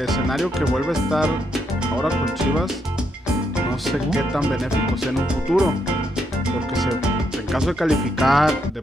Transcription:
0.07 G1 G3 A#3 C4 F4 A4, kick, closed hi-hat, low conga, shekere
0.24 muted clean electric guitar stroke, kick, high conga, claves, shekere
0.37 muted clean electric guitar stroke, muted fingered electric bass stroke, snare, closed hi-hat, shekere
0.52 F1 F3 A#3 C4 F4 A4, closed hi-hat, shekere
0.65 muted clean electric guitar stroke, kick, closed hi-hat, high conga, shekere
0.82 claves, shekere
0.94 G2 G3 A#3 C4 A4, kick, open hi-hat, high conga, shekere
1.10 muted clean electric guitar stroke, high conga, low conga, shekere
1.22 G1 F3 A#3 C4 F4 A4, closed hi-hat, claves, shekere
1.40 muted clean electric guitar stroke, low conga, shekere
1.52 muted clean electric guitar stroke, snare, closed hi-hat, high conga, shekere
1.69 F1 G3 A#3 C4 F4 A4, closed hi-hat, shekere
1.81 A#3 C4 F4 A4, closed hi-hat, high conga, claves, shekere
1.97 A#3 C4 F4 A4, muted clean electric guitar stroke, shekere
2.10 F1 F3 A#3 F4 A4, muted clean electric guitar stroke, closed hi-hat, high conga, claves, shekere
2.26 muted clean electric guitar stroke, closed hi-hat, shekere
2.39 G1 G3 A#3 C4 F4 A4, kick, snare, closed hi-hat, low conga, shekere
2.56 muted clean electric guitar stroke, kick, high conga, claves, shekere
2.69 muted clean electric guitar stroke, muted fingered electric bass stroke, snare, closed hi-hat, shekere
2.85 F1 F4 A4, muted clean electric guitar stroke, closed hi-hat, shekere
2.98 muted clean electric guitar stroke, kick, closed hi-hat, high conga, shekere
3.14 claves, shekere
3.26 G2 G3 A#3 C4 F4 A4, kick, open hi-hat, high conga, shekere
3.42 muted clean electric guitar stroke, high conga, shekere
3.55 G1 F3 A#3 C4 F4 A4, muted clean electric guitar stroke, closed hi-hat, claves, shekere
3.71 muted clean electric guitar stroke, low conga, shekere
3.84 A#1 A#3 C4 F4 A4, muted clean electric guitar stroke, snare, closed hi-hat, high conga, shekere
4.00 G3, snare, shekere
4.12 A1 A#3 C4 F4 A4, closed hi-hat, high conga, claves, shekere
4.30 muted clean electric guitar stroke, shekere
4.42 G1 F3 A#3 C4 F4 A4, closed hi-hat, claves, shekere
4.58 muted clean electric guitar stroke, snare, closed hi-hat, shekere
4.71 G1 A3 A#3 C4 F4 A4, kick, closed hi-hat, low conga, shekere
4.88 muted clean electric guitar stroke, kick, high conga, claves, shekere
5.00 muted fingered electric bass stroke, muted clean electric guitar stroke, snare, closed hi-hat, shekere
5.16 F1 F3 A#3 C4 F4 A4, closed hi-hat, shekere
5.29 muted clean electric guitar stroke, kick, closed hi-hat, high conga, shekere
5.46 claves, shekere
5.59 G2 G3 A#3 C4 F4 A4, kick, open hi-hat, high conga, shekere
5.75 muted clean electric guitar stroke, high conga, low conga, shekere
5.87 G1 F3 A#3 C4 F4 A4, closed hi-hat, claves, shekere
6.03 muted clean electric guitar stroke, low conga, shekere
6.16 muted clean electric guitar stroke, snare, closed hi-hat, high conga, shekere
6.32 F1 G3 A#3 C4 F4 A4, closed hi-hat, shekere
6.45 A#3 C4 F4 A4, closed hi-hat, high conga, claves, shekere
6.61 A#3 C4 F4 A4, muted clean electric guitar stroke, shekere
6.73 F1 F3 A#3 C4 F4 A4, closed hi-hat, claves, shekere
6.91 muted clean electric guitar stroke, closed hi-hat, high conga, shekere
7.03 G1 G3 A#3 F4 A4, muted clean electric guitar stroke, kick, closed hi-hat, low conga, shekere
7.19 muted clean electric guitar stroke, kick, claves, shekere
7.32 muted clean electric guitar stroke, muted fingered electric bass stroke, snare, closed hi-hat, shekere
7.48 F1 F3 C4, muted clean electric guitar stroke, snare, closed hi-hat, shekere
7.60 muted clean electric guitar stroke, kick, snare, closed hi-hat, high conga, shekere
7.76 claves, shekere
7.89 G2 G3 A#3 C4 F4 A4, kick, open hi-hat, high conga, shekere
8.06 muted clean electric guitar stroke, shekere
8.18 G1 F3 A#3 C4 F4 A4, muted clean electric guitar stroke, closed hi-hat, claves, shekere
8.34 muted clean electric guitar stroke, low conga, shekere
8.47 A#3 C4 F4 C5, muted clean electric guitar stroke, snare, closed hi-hat, high conga, shekere
8.63 F1 G3, shekere

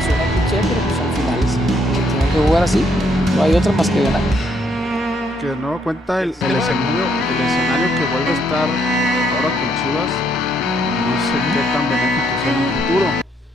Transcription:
Already playing: E4
0.10 E1 E2 B2 E3, kick, ride
0.24 E1
0.36 G#1, kick, ride
0.50 C#1
0.63 snare, ride
0.89 E2, ride
1.15 B1, ride
1.42 B1, kick, ride
1.68 snare, ride
1.94 E2 B2 E3, ride
2.21 F#1 F#2 C#3 F#3, kick, ride
2.47 kick, ride
2.73 G#3, snare, ride
3.00 D#1 F#3, ride
3.27 F#2 G#3, ride
3.53 kick, ride
3.78 snare, ride
4.05 D#1 F#2 C#3 F#3, ride
4.31 A#3, kick, crash
6.41 B1 F#2 B2 F#3 D#4
6.69 B2 F#3 A#3 D#4
6.95 F#2 B2 F#3 D#4
7.21 E2 B2 E3 G#3 B3 E4
7.99 E2 B2 E3 G#3 B3 E4
8.26 E3 G#3 B3 C#4 E4
8.51 B1 F#2 B2 F#3 B3 D#4
8.77 B2 F#3 D#4
9.03 F#2 B2 F#3 D#4
9.29 B2 F#3 D#4
9.55 D2 A2 D3 F#3 A3 D4
10.08 D2 A2 D3 F#3 A3 D4
10.34 D3 F#3 A3 D4
10.60 B1 F#2 B2 F#3 D#4
10.87 B2 F#3 A#3 D#4
11.14 F#2 B2 F#3 D#4
11.39 B2 F#3 B3 D#4
11.90 B3
12.17 B1 F#2 B2 F#3 D#4
12.42 B2 F#3 C#4 D#4
12.69 A2 E3 A3 B3 C#4 E4 A4
12.96 A3 C#4 E4 A4

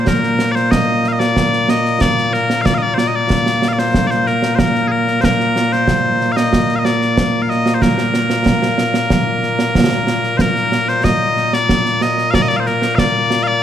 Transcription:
Already playing: A#2 A#3
0.07 A#4, concert bass drum, snare
0.23 snare
0.39 snare
0.52 C5 D5, snare
0.71 D#5, concert bass drum, snare
1.04 snare
1.08 F5
1.12 D#5
1.19 D5, snare
1.37 concert bass drum, snare
1.53 snare
1.69 D#5, snare
1.85 snare
2.01 D5, concert bass drum, snare
2.18 snare
2.33 A#4, snare
2.50 snare
2.62 F5
2.66 D5, concert bass drum, snare
2.74 D#5 F5
2.82 D5
2.94 C5 D5, snare
3.07 D#5
3.15 D5
3.30 concert bass drum, snare
3.46 snare
3.62 snare
3.68 F5
3.73 D5
3.78 C5, snare
3.94 concert bass drum, snare
4.07 C5 D5, snare
4.27 A#4, snare
4.43 snare
4.55 A#4 C5, concert bass drum, snare
4.75 snare
4.87 G#4 A#4
5.07 snare
5.21 A#4 C5, concert bass drum, snare
5.40 snare
5.56 snare
5.72 C5, snare
5.88 concert bass drum, snare
6.21 snare
6.32 F5
6.36 D#5, snare
6.53 concert bass drum, snare
6.69 snare
6.76 D#5 F5
6.85 D5, snare
7.01 snare
7.17 concert bass drum, snare
7.42 F5
7.50 D#5, snare
7.66 snare
7.74 C5
7.82 A#4, concert bass drum, snare
7.98 snare
8.14 snare
8.30 snare
8.46 concert bass drum, snare
8.62 snare
8.78 snare
8.94 snare
9.10 concert bass drum, snare
9.43 snare
9.59 snare
9.75 concert bass drum, snare
9.91 snare
10.07 snare
10.24 snare
10.37 A#4 C5, concert bass drum, snare
10.56 snare
10.72 snare
10.88 C5, snare
11.04 D#5, concert bass drum, snare
11.37 snare
11.53 D5, snare
11.69 concert bass drum, snare
11.86 snare
12.01 D#5, snare
12.18 snare
12.31 D5 F5, concert bass drum, snare
12.42 D#5
12.48 D5, snare
12.56 C5 F5
12.66 A#4, snare
12.82 snare
12.95 D5 F5, concert bass drum, snare
13.31 snare
13.43 F5
13.47 D5

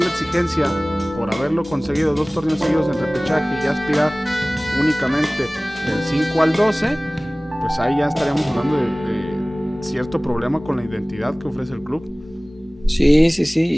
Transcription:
Already playing: F#3 C4 E4 A4 B4
0.00 cross-stick, closed hi-hat
0.20 D2
0.32 D#2 A4, closed hi-hat
0.62 G3 D4, kick, closed hi-hat
0.66 E2 E4
0.70 B4
1.00 closed hi-hat
1.32 cross-stick, closed hi-hat
1.64 D2, closed hi-hat
1.83 D2
1.95 kick, closed hi-hat
2.16 cross-stick
2.27 C2, kick, closed hi-hat
2.48 C2, cross-stick
2.60 D2 F3 D4 E4 C5, cross-stick, closed hi-hat
2.66 F#3
2.81 B1
2.93 F#1 G4, kick, closed hi-hat
3.14 F#4, cross-stick
3.23 G3 B3, kick
3.27 G1 G4 A4 F#5, closed hi-hat
3.61 closed hi-hat
3.93 A4, cross-stick, closed hi-hat
4.25 D2 B4, closed hi-hat
4.42 D2, kick
4.57 B4, kick, closed hi-hat
4.90 G1, closed hi-hat
5.07 G1 D5, kick
5.23 cross-stick, closed hi-hat
5.42 B1
5.54 B1 G4, closed hi-hat
5.75 cross-stick
5.84 C2 E3 C4, kick, closed hi-hat
5.90 D4 B4
6.22 closed hi-hat
6.54 cross-stick, closed hi-hat
6.84 B1, kick, closed hi-hat
7.05 B1
7.18 kick
7.51 A5
7.69 G5
7.83 F#5
8.03 A1
8.16 F#1 E5, snare
8.36 snare
8.41 G3
8.46 G1 B3, kick, floor tom, crash
8.51 F#4
8.57 A4

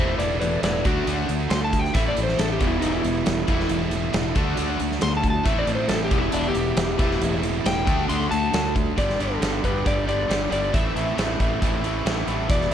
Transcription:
Already playing: E1 A2 E3 C5 E5
0.00 A3 C4 E4
0.18 E1 A2 E3 B4 D5, closed hi-hat
0.40 A2 E3 B4 D5, closed hi-hat
0.62 E1 A2 E3 B4 D5, snare, closed hi-hat
0.85 D2 D3 A3 D4 F#4, kick, closed hi-hat
1.07 D2 D3 A3 D4, closed hi-hat
1.29 D2 D3 A3, closed hi-hat
1.50 D2 D3 A3 C6, snare, closed hi-hat
1.64 A5
1.73 D3 A3, kick, closed hi-hat
1.79 G5
1.85 snare
1.94 A1 A2 E3 A3 C4 E4 E5, kick, closed hi-hat
2.08 D5
2.17 A1 A2 E3, closed hi-hat
2.23 C5
2.29 snare
2.38 A1 A2 E3 A4, snare, closed hi-hat
2.53 G4
2.59 E1 E2 B2 E3 G3 B3 E4, kick, closed hi-hat
2.67 E4
2.80 E1 E2 B2 E3 D#4, closed hi-hat
2.96 E4
3.03 E1 E2 B2, closed hi-hat
3.25 E1 E2 B2, snare, closed hi-hat
3.47 E1 A2 E3 A3 C4 E4, kick, closed hi-hat
3.60 snare
3.69 E1 A2 E3, closed hi-hat
3.90 A2 E3, closed hi-hat
4.13 E1 A2 E3, snare, closed hi-hat
4.35 D2 D3 A3 D4 F#4, kick, closed hi-hat
4.57 D2 D3 A3 D4, closed hi-hat
4.80 D2 D3 A3, closed hi-hat
4.92 snare
5.01 D2 D3 A3 C6, snare, closed hi-hat
5.17 A5
5.22 D3 A3, kick, closed hi-hat
5.30 A5
5.43 A1 A2 E3 A3 C4 E5, kick, closed hi-hat
5.48 E4
5.59 D5
5.66 A1 A2 E3, closed hi-hat
5.75 C5
5.88 A1 A2 E3 A4, snare, closed hi-hat
6.05 G4
6.11 E1 E2 B2 E3 G3 B3 E4, kick, closed hi-hat
6.18 E4
6.32 E1 E2 B2 E3 D4, closed hi-hat
6.48 G4
6.54 E1 E2 B2, closed hi-hat
6.76 E1 E2 B2, snare, closed hi-hat
6.98 E1 A2 E3 A3 C4 E4, kick, closed hi-hat
7.11 snare
7.21 E1 A2 E3, closed hi-hat
7.43 A2 E3, closed hi-hat
7.65 E1 A2 E3 G5, snare, closed hi-hat
7.86 D2 D3 A3 D4 F#4, kick, closed hi-hat
8.08 D2 D3 A3 D4 C6, closed hi-hat
8.31 D2 D3 A3 A5, closed hi-hat
8.53 D2 D3 A3, snare, closed hi-hat
8.75 D3 A3, kick, closed hi-hat
8.96 G1 G2 D3 G3 B3 D4 G4 D5, kick, closed hi-hat
9.10 snare
9.18 G1 G2 D3 G3 B3 D4 G4 A4, closed hi-hat
9.41 G1 G2 D3 G3 B3 D4 G4, snare, closed hi-hat
9.63 G1 G2 D3 G3 B3 D4 G4 B4, kick, closed hi-hat
9.85 G1 G2 D3 G3 B3 D4 G4 D5, kick, closed hi-hat
10.06 G2 D3 G3 B3 D4 G4 D5, closed hi-hat
10.28 G1 G2 D3 G3 B3 D4 G4, snare, closed hi-hat
10.50 G1 G2 D3 G3 B3 D4 G4 D5, closed hi-hat
10.73 A1 A2 E3 A3 C4 E4 E5, kick, closed hi-hat
10.95 A1 A2 E3 A3 C4 E4, closed hi-hat
11.17 A1 A2 E3 A3 C4 E4, snare, closed hi-hat
11.40 A1 A2 E3 A3 C4 E4, kick, closed hi-hat
11.62 A1 A2 E3 A3 C4 E4, kick, closed hi-hat
11.84 A2 E3 A3 C4 E4, closed hi-hat
12.05 A1 A2 E3 A3 C4 E4, snare, closed hi-hat
12.27 A1 A2 E3 A3 C4 E4, closed hi-hat
12.49 E1 E2 B2 E3 G3 B3 E4 D5, kick, closed hi-hat
12.61 snare

